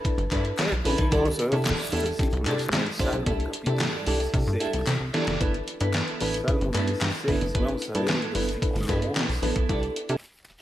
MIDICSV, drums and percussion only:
0, 0, Header, 1, 2, 480
1, 0, Start_track
1, 0, Key_signature, 1, "major"
1, 0, Tempo, 535714
1, 1005, Time_signature, 4, 2, 24, 8
1, 9110, End_track
2, 0, Start_track
2, 0, Title_t, "Drums"
2, 44, Note_on_c, 9, 36, 108
2, 46, Note_on_c, 9, 42, 85
2, 134, Note_off_c, 9, 36, 0
2, 136, Note_off_c, 9, 42, 0
2, 164, Note_on_c, 9, 42, 36
2, 254, Note_off_c, 9, 42, 0
2, 279, Note_on_c, 9, 39, 72
2, 285, Note_on_c, 9, 36, 87
2, 285, Note_on_c, 9, 42, 84
2, 369, Note_off_c, 9, 39, 0
2, 374, Note_off_c, 9, 36, 0
2, 374, Note_off_c, 9, 42, 0
2, 401, Note_on_c, 9, 42, 50
2, 491, Note_off_c, 9, 42, 0
2, 523, Note_on_c, 9, 39, 94
2, 525, Note_on_c, 9, 42, 90
2, 527, Note_on_c, 9, 38, 107
2, 536, Note_off_c, 9, 39, 0
2, 536, Note_on_c, 9, 39, 84
2, 615, Note_off_c, 9, 42, 0
2, 617, Note_off_c, 9, 38, 0
2, 625, Note_off_c, 9, 39, 0
2, 645, Note_on_c, 9, 42, 37
2, 735, Note_off_c, 9, 42, 0
2, 764, Note_on_c, 9, 46, 69
2, 854, Note_off_c, 9, 46, 0
2, 880, Note_on_c, 9, 42, 54
2, 883, Note_on_c, 9, 36, 76
2, 970, Note_off_c, 9, 42, 0
2, 973, Note_off_c, 9, 36, 0
2, 1003, Note_on_c, 9, 42, 96
2, 1004, Note_on_c, 9, 36, 94
2, 1093, Note_off_c, 9, 42, 0
2, 1094, Note_off_c, 9, 36, 0
2, 1124, Note_on_c, 9, 42, 37
2, 1214, Note_off_c, 9, 42, 0
2, 1246, Note_on_c, 9, 42, 81
2, 1335, Note_off_c, 9, 42, 0
2, 1360, Note_on_c, 9, 42, 60
2, 1450, Note_off_c, 9, 42, 0
2, 1478, Note_on_c, 9, 39, 91
2, 1484, Note_on_c, 9, 42, 72
2, 1487, Note_on_c, 9, 38, 113
2, 1496, Note_off_c, 9, 39, 0
2, 1496, Note_on_c, 9, 39, 90
2, 1573, Note_off_c, 9, 42, 0
2, 1577, Note_off_c, 9, 38, 0
2, 1585, Note_off_c, 9, 39, 0
2, 1605, Note_on_c, 9, 42, 36
2, 1695, Note_off_c, 9, 42, 0
2, 1721, Note_on_c, 9, 46, 81
2, 1811, Note_off_c, 9, 46, 0
2, 1843, Note_on_c, 9, 42, 63
2, 1933, Note_off_c, 9, 42, 0
2, 1965, Note_on_c, 9, 36, 114
2, 1967, Note_on_c, 9, 42, 84
2, 2054, Note_off_c, 9, 36, 0
2, 2057, Note_off_c, 9, 42, 0
2, 2086, Note_on_c, 9, 42, 37
2, 2175, Note_off_c, 9, 42, 0
2, 2199, Note_on_c, 9, 39, 81
2, 2206, Note_on_c, 9, 42, 82
2, 2288, Note_off_c, 9, 39, 0
2, 2296, Note_off_c, 9, 42, 0
2, 2322, Note_on_c, 9, 42, 48
2, 2412, Note_off_c, 9, 42, 0
2, 2443, Note_on_c, 9, 39, 87
2, 2444, Note_on_c, 9, 42, 85
2, 2446, Note_on_c, 9, 38, 115
2, 2455, Note_off_c, 9, 39, 0
2, 2455, Note_on_c, 9, 39, 89
2, 2534, Note_off_c, 9, 42, 0
2, 2536, Note_off_c, 9, 38, 0
2, 2544, Note_off_c, 9, 39, 0
2, 2566, Note_on_c, 9, 42, 37
2, 2655, Note_off_c, 9, 42, 0
2, 2683, Note_on_c, 9, 36, 80
2, 2685, Note_on_c, 9, 46, 66
2, 2773, Note_off_c, 9, 36, 0
2, 2774, Note_off_c, 9, 46, 0
2, 2802, Note_on_c, 9, 42, 55
2, 2892, Note_off_c, 9, 42, 0
2, 2925, Note_on_c, 9, 36, 94
2, 2925, Note_on_c, 9, 42, 93
2, 3014, Note_off_c, 9, 42, 0
2, 3015, Note_off_c, 9, 36, 0
2, 3045, Note_on_c, 9, 42, 37
2, 3135, Note_off_c, 9, 42, 0
2, 3167, Note_on_c, 9, 42, 89
2, 3257, Note_off_c, 9, 42, 0
2, 3281, Note_on_c, 9, 42, 59
2, 3370, Note_off_c, 9, 42, 0
2, 3398, Note_on_c, 9, 39, 88
2, 3406, Note_on_c, 9, 42, 76
2, 3409, Note_on_c, 9, 38, 113
2, 3418, Note_off_c, 9, 39, 0
2, 3418, Note_on_c, 9, 39, 90
2, 3495, Note_off_c, 9, 42, 0
2, 3499, Note_off_c, 9, 38, 0
2, 3507, Note_off_c, 9, 39, 0
2, 3642, Note_on_c, 9, 46, 84
2, 3732, Note_off_c, 9, 46, 0
2, 3765, Note_on_c, 9, 42, 60
2, 3855, Note_off_c, 9, 42, 0
2, 3886, Note_on_c, 9, 36, 107
2, 3889, Note_on_c, 9, 42, 87
2, 3975, Note_off_c, 9, 36, 0
2, 3978, Note_off_c, 9, 42, 0
2, 4126, Note_on_c, 9, 42, 82
2, 4216, Note_off_c, 9, 42, 0
2, 4242, Note_on_c, 9, 42, 50
2, 4332, Note_off_c, 9, 42, 0
2, 4361, Note_on_c, 9, 39, 90
2, 4366, Note_on_c, 9, 42, 81
2, 4368, Note_on_c, 9, 38, 58
2, 4451, Note_off_c, 9, 39, 0
2, 4455, Note_off_c, 9, 42, 0
2, 4457, Note_off_c, 9, 38, 0
2, 4606, Note_on_c, 9, 42, 67
2, 4608, Note_on_c, 9, 38, 89
2, 4695, Note_off_c, 9, 42, 0
2, 4698, Note_off_c, 9, 38, 0
2, 4724, Note_on_c, 9, 42, 52
2, 4729, Note_on_c, 9, 38, 87
2, 4813, Note_off_c, 9, 42, 0
2, 4819, Note_off_c, 9, 38, 0
2, 4845, Note_on_c, 9, 36, 97
2, 4845, Note_on_c, 9, 42, 92
2, 4935, Note_off_c, 9, 36, 0
2, 4935, Note_off_c, 9, 42, 0
2, 4967, Note_on_c, 9, 42, 37
2, 5057, Note_off_c, 9, 42, 0
2, 5086, Note_on_c, 9, 42, 82
2, 5176, Note_off_c, 9, 42, 0
2, 5202, Note_on_c, 9, 42, 57
2, 5292, Note_off_c, 9, 42, 0
2, 5319, Note_on_c, 9, 39, 93
2, 5325, Note_on_c, 9, 42, 80
2, 5328, Note_on_c, 9, 38, 107
2, 5337, Note_off_c, 9, 39, 0
2, 5337, Note_on_c, 9, 39, 90
2, 5414, Note_off_c, 9, 42, 0
2, 5418, Note_off_c, 9, 38, 0
2, 5426, Note_off_c, 9, 39, 0
2, 5445, Note_on_c, 9, 42, 37
2, 5535, Note_off_c, 9, 42, 0
2, 5560, Note_on_c, 9, 46, 80
2, 5650, Note_off_c, 9, 46, 0
2, 5683, Note_on_c, 9, 42, 59
2, 5773, Note_off_c, 9, 42, 0
2, 5805, Note_on_c, 9, 36, 114
2, 5808, Note_on_c, 9, 42, 84
2, 5895, Note_off_c, 9, 36, 0
2, 5897, Note_off_c, 9, 42, 0
2, 5925, Note_on_c, 9, 42, 38
2, 6015, Note_off_c, 9, 42, 0
2, 6039, Note_on_c, 9, 39, 74
2, 6045, Note_on_c, 9, 42, 81
2, 6129, Note_off_c, 9, 39, 0
2, 6134, Note_off_c, 9, 42, 0
2, 6160, Note_on_c, 9, 42, 50
2, 6250, Note_off_c, 9, 42, 0
2, 6282, Note_on_c, 9, 39, 90
2, 6283, Note_on_c, 9, 42, 87
2, 6286, Note_on_c, 9, 38, 113
2, 6294, Note_off_c, 9, 39, 0
2, 6294, Note_on_c, 9, 39, 87
2, 6373, Note_off_c, 9, 42, 0
2, 6375, Note_off_c, 9, 38, 0
2, 6384, Note_off_c, 9, 39, 0
2, 6405, Note_on_c, 9, 42, 37
2, 6494, Note_off_c, 9, 42, 0
2, 6523, Note_on_c, 9, 36, 83
2, 6524, Note_on_c, 9, 46, 70
2, 6612, Note_off_c, 9, 36, 0
2, 6613, Note_off_c, 9, 46, 0
2, 6642, Note_on_c, 9, 42, 54
2, 6732, Note_off_c, 9, 42, 0
2, 6763, Note_on_c, 9, 42, 93
2, 6764, Note_on_c, 9, 36, 104
2, 6853, Note_off_c, 9, 42, 0
2, 6854, Note_off_c, 9, 36, 0
2, 6885, Note_on_c, 9, 42, 37
2, 6975, Note_off_c, 9, 42, 0
2, 7006, Note_on_c, 9, 42, 82
2, 7096, Note_off_c, 9, 42, 0
2, 7121, Note_on_c, 9, 42, 58
2, 7211, Note_off_c, 9, 42, 0
2, 7238, Note_on_c, 9, 39, 86
2, 7245, Note_on_c, 9, 42, 75
2, 7249, Note_on_c, 9, 38, 111
2, 7257, Note_off_c, 9, 39, 0
2, 7257, Note_on_c, 9, 39, 89
2, 7335, Note_off_c, 9, 42, 0
2, 7338, Note_off_c, 9, 38, 0
2, 7347, Note_off_c, 9, 39, 0
2, 7367, Note_on_c, 9, 42, 37
2, 7456, Note_off_c, 9, 42, 0
2, 7481, Note_on_c, 9, 46, 87
2, 7571, Note_off_c, 9, 46, 0
2, 7604, Note_on_c, 9, 42, 63
2, 7694, Note_off_c, 9, 42, 0
2, 7725, Note_on_c, 9, 36, 105
2, 7729, Note_on_c, 9, 42, 88
2, 7815, Note_off_c, 9, 36, 0
2, 7819, Note_off_c, 9, 42, 0
2, 7847, Note_on_c, 9, 42, 34
2, 7937, Note_off_c, 9, 42, 0
2, 7959, Note_on_c, 9, 39, 75
2, 7966, Note_on_c, 9, 36, 89
2, 7967, Note_on_c, 9, 42, 87
2, 8049, Note_off_c, 9, 39, 0
2, 8055, Note_off_c, 9, 36, 0
2, 8057, Note_off_c, 9, 42, 0
2, 8084, Note_on_c, 9, 42, 53
2, 8173, Note_off_c, 9, 42, 0
2, 8202, Note_on_c, 9, 39, 85
2, 8208, Note_on_c, 9, 42, 84
2, 8210, Note_on_c, 9, 38, 104
2, 8218, Note_off_c, 9, 39, 0
2, 8218, Note_on_c, 9, 39, 90
2, 8297, Note_off_c, 9, 42, 0
2, 8299, Note_off_c, 9, 38, 0
2, 8308, Note_off_c, 9, 39, 0
2, 8328, Note_on_c, 9, 42, 36
2, 8417, Note_off_c, 9, 42, 0
2, 8447, Note_on_c, 9, 46, 68
2, 8537, Note_off_c, 9, 46, 0
2, 8564, Note_on_c, 9, 42, 55
2, 8565, Note_on_c, 9, 36, 80
2, 8653, Note_off_c, 9, 42, 0
2, 8654, Note_off_c, 9, 36, 0
2, 8686, Note_on_c, 9, 36, 95
2, 8686, Note_on_c, 9, 42, 91
2, 8775, Note_off_c, 9, 36, 0
2, 8776, Note_off_c, 9, 42, 0
2, 8807, Note_on_c, 9, 42, 37
2, 8896, Note_off_c, 9, 42, 0
2, 8928, Note_on_c, 9, 42, 86
2, 9017, Note_off_c, 9, 42, 0
2, 9042, Note_on_c, 9, 42, 63
2, 9110, Note_off_c, 9, 42, 0
2, 9110, End_track
0, 0, End_of_file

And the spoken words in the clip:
Vaya conmigo, vamos a ver otros versículos en el Salmo capítulo 16. Salmo 16, vamos a ver el versículo 11.